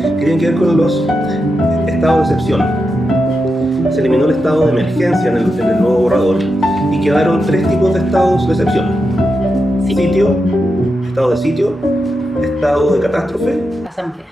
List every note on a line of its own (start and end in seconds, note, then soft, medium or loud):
0.03 1.54 G2 medium
0.03 0.81 D5 medium
0.21 0.49 G3 soft
0.39 0.67 B3 soft
0.57 0.84 G3 soft
0.73 1.00 D3 soft
0.82 1.07 C5 medium
0.91 1.18 G3 soft
1.09 1.25 A3 soft
1.09 1.59 F#5 medium
1.26 1.52 G3 soft
1.42 1.59 D3 soft
1.59 3.06 E2 medium
1.59 2.09 E5 medium
1.76 2.02 G3 soft
1.93 2.19 B3 soft
2.08 2.36 G3 soft
2.08 2.59 G5 medium
2.26 2.53 B2 soft
2.44 2.70 G3 soft
2.60 2.76 A3 soft
2.60 3.10 F#5 medium
2.76 3.03 G3 soft
2.93 3.10 B2 soft
3.09 4.57 C3 medium
3.09 3.85 E5 medium
3.27 3.54 C4 soft
3.44 3.71 G4 soft
3.61 3.87 C4 soft
3.78 4.04 E3 soft
3.85 4.10 D5 medium
3.95 4.21 C4 soft
4.10 4.27 D4 soft
4.10 4.36 C5 medium
4.28 4.54 C4 soft
4.45 4.61 E3 soft
4.61 6.08 B2 medium
4.61 5.11 D5 medium
4.80 5.05 F#3 soft
4.96 5.22 D4 soft
5.13 5.39 F#3 soft
5.13 5.62 F#5 medium
5.29 5.55 B3 soft
5.45 5.71 F#3 soft
5.61 5.78 G3 soft
5.61 6.12 E5 medium
5.79 6.05 F#3 medium
5.95 6.12 B3 soft
6.11 7.61 G2 medium
6.11 6.63 D5 medium
6.30 6.57 G3 soft
6.46 6.73 B3 soft
6.63 6.90 G3 soft
6.63 7.14 A5 loud
6.81 7.08 D3 soft
6.98 7.25 G3 soft
7.14 7.32 A3 soft
7.14 7.65 F#5 medium
7.32 7.59 G3 medium
7.49 7.65 D3 soft
7.64 9.15 E2 medium
7.64 8.15 E5 medium
7.82 8.09 G3 soft
7.99 8.26 B3 soft
8.16 8.43 G3 soft
8.16 8.67 G5 medium
8.33 8.60 B2 soft
8.50 8.78 G3 soft
8.66 8.85 A3 soft
8.66 9.19 F#5 medium
8.84 9.12 G3 soft
9.02 9.20 B2 soft
9.18 10.23 C2 medium
9.18 9.45 E5 medium
9.37 9.65 G3 soft
9.44 9.98 D5 medium
9.54 9.83 C4 soft
9.71 10.01 G3 soft
9.89 10.19 G2 soft
9.96 10.25 C5 medium
10.07 10.26 G3 soft
10.25 10.79 F#2 soft
10.25 10.80 C#5 medium
10.44 10.73 F#3 soft
10.53 10.80 G4 medium
10.61 10.78 A#3 soft
10.61 10.78 E4 soft
10.78 12.31 B2 soft
10.78 11.32 F#4 medium
11.31 11.82 B3 soft
11.31 11.83 D5 medium
11.83 12.32 B3 soft
11.83 12.32 D4 soft
11.83 12.35 C#5 medium
12.35 13.87 D#2 soft
12.35 12.74 C5 medium
12.75 12.88 G#4 medium
12.88 13.71 F#3 soft
12.88 13.38 A#4 medium
13.39 13.87 A#3 soft
13.39 13.87 D#4 soft
13.39 13.87 A#4 medium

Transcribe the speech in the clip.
que tienen que ver con los estados de excepción. Se eliminó el estado de emergencia en el, en el nuevo borrador y quedaron tres tipos de estados de excepción. Sitio, estado de sitio, estado de catástrofe asamblea.